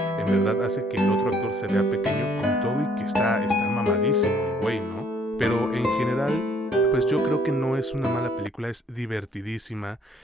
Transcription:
0.00 0.25 E3 medium
0.00 0.92 E5 loud
0.27 0.96 G3 medium
0.27 0.96 B3 medium
0.97 1.67 G3 medium
0.97 1.68 B3 medium
0.97 1.31 A5 loud
1.32 2.02 G5 medium
1.68 2.01 G3 medium
1.68 2.02 B3 medium
2.05 2.41 D3 medium
2.05 3.10 E5 medium
2.43 3.14 G#3 medium
2.43 3.14 B3 medium
3.15 3.85 G#3 medium
3.15 3.85 B3 medium
3.15 3.49 A5 loud
3.50 3.85 G#5 medium
3.86 4.20 G#3 medium
3.86 4.20 B3 medium
3.86 4.22 G#4 medium
4.23 4.60 C3 medium
4.23 5.38 A4 medium
4.62 5.41 A3 medium
4.62 5.42 E4 medium
5.42 6.26 A3 soft
5.42 6.27 E4 medium
5.42 5.83 D5 medium
5.85 6.67 C5 medium
6.27 6.67 A3 soft
6.27 6.67 E4 medium
6.72 7.15 B2 medium
6.72 8.42 G4 medium
7.17 8.03 B3 soft
7.17 8.03 E4 medium
8.04 8.42 B3 medium
8.04 8.42 E4 medium

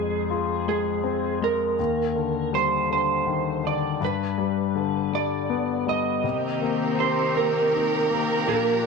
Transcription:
0.00 1.75 F2 soft
0.00 0.66 G#3 soft
0.00 0.68 G#4 medium
0.30 1.75 F4 soft
0.68 1.40 G#3 soft
0.68 1.38 G#4 medium
1.04 1.76 C4 soft
1.41 1.78 G#3 soft
1.41 2.55 A#4 medium
1.79 3.97 D#2 medium
2.16 2.88 D3 soft
2.53 3.98 G3 soft
2.53 2.89 C5 medium
2.90 3.62 D3 soft
2.90 3.68 C5 medium
3.27 3.99 D#3 soft
3.64 4.00 D3 soft
3.64 4.04 D5 medium
4.01 6.20 G2 medium
4.01 5.18 B4 medium
4.38 5.11 G3 soft
4.75 6.20 D3 soft
5.12 5.85 G3 soft
5.12 5.89 D5 medium
5.50 6.22 B3 soft
5.87 6.23 G3 soft
5.87 7.03 D#5 medium
6.24 8.43 C3 soft
6.24 8.45 D#3 medium
6.24 8.86 A#3 medium
6.24 8.45 C4 medium
6.24 8.86 G4 medium
6.24 8.86 A#4 medium
6.61 7.34 A#3 soft
6.99 8.43 G4 soft
6.99 7.37 C5 medium
7.35 8.09 A#3 soft
7.35 8.48 A#4 medium
7.73 8.45 D#4 soft
8.10 8.46 A#3 soft
8.47 8.86 A#2 medium
8.47 8.86 F3 medium
8.47 8.86 D4 medium
8.47 8.86 A#4 medium

